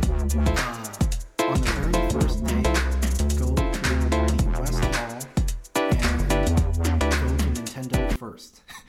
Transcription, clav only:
0, 0, Header, 1, 2, 480
1, 0, Start_track
1, 0, Tempo, 545455
1, 25, Time_signature, 4, 2, 24, 8
1, 7178, End_track
2, 0, Start_track
2, 0, Title_t, "Clav"
2, 0, Program_c, 0, 7
2, 408, Note_on_c, 0, 64, 87
2, 408, Note_on_c, 0, 65, 79
2, 408, Note_on_c, 0, 69, 80
2, 408, Note_on_c, 0, 72, 93
2, 511, Note_off_c, 0, 65, 0
2, 511, Note_off_c, 0, 72, 0
2, 512, Note_off_c, 0, 64, 0
2, 512, Note_off_c, 0, 69, 0
2, 1223, Note_on_c, 0, 64, 98
2, 1223, Note_on_c, 0, 69, 87
2, 1224, Note_on_c, 0, 65, 92
2, 1224, Note_on_c, 0, 72, 104
2, 1371, Note_off_c, 0, 64, 0
2, 1371, Note_off_c, 0, 65, 0
2, 1371, Note_off_c, 0, 69, 0
2, 1371, Note_off_c, 0, 72, 0
2, 1703, Note_on_c, 0, 69, 78
2, 1704, Note_on_c, 0, 64, 88
2, 1704, Note_on_c, 0, 65, 80
2, 1704, Note_on_c, 0, 72, 97
2, 1851, Note_off_c, 0, 64, 0
2, 1851, Note_off_c, 0, 65, 0
2, 1851, Note_off_c, 0, 69, 0
2, 1851, Note_off_c, 0, 72, 0
2, 2327, Note_on_c, 0, 72, 89
2, 2328, Note_on_c, 0, 64, 88
2, 2328, Note_on_c, 0, 65, 79
2, 2328, Note_on_c, 0, 69, 78
2, 2431, Note_off_c, 0, 65, 0
2, 2431, Note_off_c, 0, 72, 0
2, 2432, Note_off_c, 0, 64, 0
2, 2432, Note_off_c, 0, 69, 0
2, 3143, Note_on_c, 0, 69, 89
2, 3144, Note_on_c, 0, 64, 95
2, 3144, Note_on_c, 0, 65, 93
2, 3144, Note_on_c, 0, 72, 103
2, 3291, Note_off_c, 0, 64, 0
2, 3291, Note_off_c, 0, 65, 0
2, 3291, Note_off_c, 0, 69, 0
2, 3291, Note_off_c, 0, 72, 0
2, 3624, Note_on_c, 0, 64, 86
2, 3625, Note_on_c, 0, 65, 78
2, 3625, Note_on_c, 0, 69, 80
2, 3625, Note_on_c, 0, 72, 98
2, 3771, Note_off_c, 0, 64, 0
2, 3772, Note_off_c, 0, 65, 0
2, 3772, Note_off_c, 0, 69, 0
2, 3772, Note_off_c, 0, 72, 0
2, 4245, Note_on_c, 0, 67, 82
2, 4246, Note_on_c, 0, 62, 89
2, 4246, Note_on_c, 0, 64, 80
2, 4246, Note_on_c, 0, 71, 95
2, 4350, Note_off_c, 0, 67, 0
2, 4351, Note_off_c, 0, 62, 0
2, 4351, Note_off_c, 0, 64, 0
2, 4351, Note_off_c, 0, 71, 0
2, 5064, Note_on_c, 0, 62, 100
2, 5064, Note_on_c, 0, 64, 87
2, 5065, Note_on_c, 0, 67, 83
2, 5065, Note_on_c, 0, 71, 106
2, 5211, Note_off_c, 0, 62, 0
2, 5211, Note_off_c, 0, 64, 0
2, 5211, Note_off_c, 0, 71, 0
2, 5212, Note_off_c, 0, 67, 0
2, 5546, Note_on_c, 0, 62, 88
2, 5546, Note_on_c, 0, 64, 80
2, 5546, Note_on_c, 0, 67, 80
2, 5546, Note_on_c, 0, 71, 96
2, 5692, Note_off_c, 0, 62, 0
2, 5692, Note_off_c, 0, 64, 0
2, 5692, Note_off_c, 0, 67, 0
2, 5692, Note_off_c, 0, 71, 0
2, 6167, Note_on_c, 0, 62, 91
2, 6167, Note_on_c, 0, 64, 81
2, 6167, Note_on_c, 0, 67, 76
2, 6167, Note_on_c, 0, 71, 97
2, 6271, Note_off_c, 0, 62, 0
2, 6271, Note_off_c, 0, 64, 0
2, 6271, Note_off_c, 0, 67, 0
2, 6271, Note_off_c, 0, 71, 0
2, 6985, Note_on_c, 0, 62, 101
2, 6985, Note_on_c, 0, 67, 90
2, 6985, Note_on_c, 0, 71, 109
2, 6986, Note_on_c, 0, 64, 95
2, 7132, Note_off_c, 0, 62, 0
2, 7132, Note_off_c, 0, 64, 0
2, 7132, Note_off_c, 0, 67, 0
2, 7132, Note_off_c, 0, 71, 0
2, 7178, End_track
0, 0, End_of_file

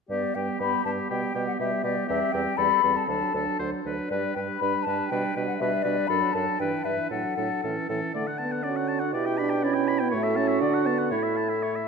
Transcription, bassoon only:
0, 0, Header, 1, 2, 480
1, 0, Start_track
1, 0, Key_signature, 1, "major"
1, 0, Tempo, 495050
1, 95, Time_signature, 2, 2, 24, 8
1, 2493, Tempo, 502934
1, 5853, Key_signature, 2, "major"
1, 6333, Tempo, 517241
1, 7773, Tempo, 497925
1, 11367, End_track
2, 0, Start_track
2, 0, Title_t, "Bassoon"
2, 0, Program_c, 0, 70
2, 94, Note_on_c, 0, 43, 36
2, 204, Note_off_c, 0, 43, 0
2, 341, Note_on_c, 0, 43, 32
2, 450, Note_off_c, 0, 43, 0
2, 582, Note_on_c, 0, 43, 34
2, 691, Note_off_c, 0, 43, 0
2, 828, Note_on_c, 0, 43, 35
2, 935, Note_off_c, 0, 43, 0
2, 1072, Note_on_c, 0, 47, 36
2, 1178, Note_off_c, 0, 47, 0
2, 1312, Note_on_c, 0, 47, 38
2, 1418, Note_off_c, 0, 47, 0
2, 1549, Note_on_c, 0, 47, 42
2, 1654, Note_off_c, 0, 47, 0
2, 1778, Note_on_c, 0, 47, 39
2, 1885, Note_off_c, 0, 47, 0
2, 2032, Note_on_c, 0, 40, 47
2, 2135, Note_off_c, 0, 40, 0
2, 2270, Note_on_c, 0, 40, 47
2, 2373, Note_off_c, 0, 40, 0
2, 2503, Note_on_c, 0, 40, 48
2, 2607, Note_off_c, 0, 40, 0
2, 2745, Note_on_c, 0, 40, 39
2, 2851, Note_off_c, 0, 40, 0
2, 2978, Note_on_c, 0, 38, 37
2, 3087, Note_off_c, 0, 38, 0
2, 3226, Note_on_c, 0, 38, 33
2, 3335, Note_off_c, 0, 38, 0
2, 3472, Note_on_c, 0, 38, 36
2, 3581, Note_off_c, 0, 38, 0
2, 3717, Note_on_c, 0, 38, 30
2, 3825, Note_off_c, 0, 38, 0
2, 3957, Note_on_c, 0, 43, 38
2, 4065, Note_off_c, 0, 43, 0
2, 4201, Note_on_c, 0, 43, 40
2, 4308, Note_off_c, 0, 43, 0
2, 4443, Note_on_c, 0, 43, 38
2, 4549, Note_off_c, 0, 43, 0
2, 4684, Note_on_c, 0, 43, 37
2, 4789, Note_off_c, 0, 43, 0
2, 4922, Note_on_c, 0, 47, 45
2, 5026, Note_off_c, 0, 47, 0
2, 5159, Note_on_c, 0, 47, 42
2, 5262, Note_off_c, 0, 47, 0
2, 5392, Note_on_c, 0, 47, 50
2, 5496, Note_off_c, 0, 47, 0
2, 5620, Note_on_c, 0, 47, 39
2, 5725, Note_off_c, 0, 47, 0
2, 5857, Note_on_c, 0, 42, 43
2, 5964, Note_off_c, 0, 42, 0
2, 6093, Note_on_c, 0, 42, 43
2, 6201, Note_off_c, 0, 42, 0
2, 6336, Note_on_c, 0, 43, 44
2, 6442, Note_off_c, 0, 43, 0
2, 6567, Note_on_c, 0, 43, 36
2, 6675, Note_off_c, 0, 43, 0
2, 6806, Note_on_c, 0, 45, 39
2, 6916, Note_off_c, 0, 45, 0
2, 7056, Note_on_c, 0, 45, 37
2, 7163, Note_off_c, 0, 45, 0
2, 7301, Note_on_c, 0, 45, 36
2, 7408, Note_off_c, 0, 45, 0
2, 7537, Note_on_c, 0, 45, 33
2, 7643, Note_off_c, 0, 45, 0
2, 7768, Note_on_c, 0, 50, 32
2, 8728, Note_on_c, 0, 47, 39
2, 8743, Note_off_c, 0, 50, 0
2, 9685, Note_off_c, 0, 47, 0
2, 9694, Note_on_c, 0, 45, 47
2, 10159, Note_on_c, 0, 50, 47
2, 10174, Note_off_c, 0, 45, 0
2, 10641, Note_on_c, 0, 45, 37
2, 10656, Note_off_c, 0, 50, 0
2, 11367, Note_off_c, 0, 45, 0
2, 11367, End_track
0, 0, End_of_file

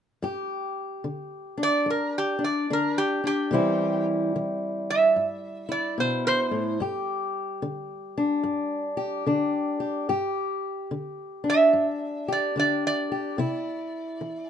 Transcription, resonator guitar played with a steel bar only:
0, 0, Header, 1, 2, 480
1, 0, Start_track
1, 0, Tempo, 823045
1, 134, Time_signature, 4, 2, 24, 8
1, 8454, End_track
2, 0, Start_track
2, 0, Title_t, "Resonator guitar played with a steel bar"
2, 0, Program_c, 0, 25
2, 951, Note_on_c, 0, 74, 99
2, 1097, Note_off_c, 0, 74, 0
2, 1110, Note_on_c, 0, 70, 68
2, 1257, Note_off_c, 0, 70, 0
2, 1272, Note_on_c, 0, 67, 74
2, 1418, Note_off_c, 0, 67, 0
2, 1425, Note_on_c, 0, 74, 76
2, 1574, Note_off_c, 0, 74, 0
2, 1593, Note_on_c, 0, 70, 81
2, 1738, Note_off_c, 0, 70, 0
2, 1738, Note_on_c, 0, 67, 90
2, 1890, Note_off_c, 0, 67, 0
2, 1906, Note_on_c, 0, 67, 86
2, 2365, Note_off_c, 0, 67, 0
2, 2860, Note_on_c, 0, 76, 84
2, 3322, Note_off_c, 0, 76, 0
2, 3334, Note_on_c, 0, 74, 73
2, 3488, Note_off_c, 0, 74, 0
2, 3500, Note_on_c, 0, 72, 89
2, 3649, Note_off_c, 0, 72, 0
2, 3656, Note_on_c, 0, 72, 98
2, 3964, Note_off_c, 0, 72, 0
2, 6705, Note_on_c, 0, 76, 95
2, 7165, Note_off_c, 0, 76, 0
2, 7188, Note_on_c, 0, 74, 73
2, 7337, Note_off_c, 0, 74, 0
2, 7345, Note_on_c, 0, 74, 82
2, 7495, Note_off_c, 0, 74, 0
2, 7505, Note_on_c, 0, 74, 96
2, 8454, Note_off_c, 0, 74, 0
2, 8454, End_track
0, 0, End_of_file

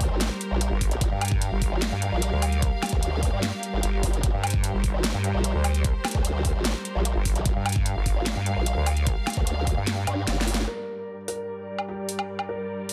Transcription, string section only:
0, 0, Header, 1, 2, 480
1, 0, Start_track
1, 0, Tempo, 402685
1, 1207, Time_signature, 4, 2, 24, 8
1, 15402, End_track
2, 0, Start_track
2, 0, Title_t, "String section"
2, 0, Program_c, 0, 48
2, 0, Note_on_c, 0, 55, 83
2, 0, Note_on_c, 0, 67, 77
2, 0, Note_on_c, 0, 70, 75
2, 0, Note_on_c, 0, 72, 92
2, 1193, Note_off_c, 0, 72, 0
2, 1208, Note_on_c, 0, 77, 90
2, 5033, Note_off_c, 0, 77, 0
2, 5046, Note_on_c, 0, 72, 93
2, 8872, Note_off_c, 0, 72, 0
2, 8886, Note_on_c, 0, 77, 92
2, 12679, Note_off_c, 0, 55, 0
2, 12679, Note_off_c, 0, 67, 0
2, 12679, Note_off_c, 0, 70, 0
2, 12712, Note_off_c, 0, 77, 0
2, 12726, Note_on_c, 0, 43, 75
2, 12726, Note_on_c, 0, 55, 73
2, 12726, Note_on_c, 0, 70, 69
2, 12727, Note_on_c, 0, 74, 84
2, 15402, Note_off_c, 0, 43, 0
2, 15402, Note_off_c, 0, 55, 0
2, 15402, Note_off_c, 0, 70, 0
2, 15402, Note_off_c, 0, 74, 0
2, 15402, End_track
0, 0, End_of_file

